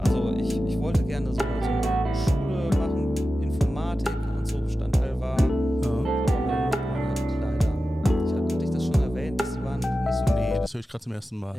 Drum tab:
HH |xxxxxx|xxxxxx|xxxxxx|xxxxxx|
SD |---r--|---r--|---r--|---r--|
BD |o-o--o|o-o--o|o-o--o|o-o--o|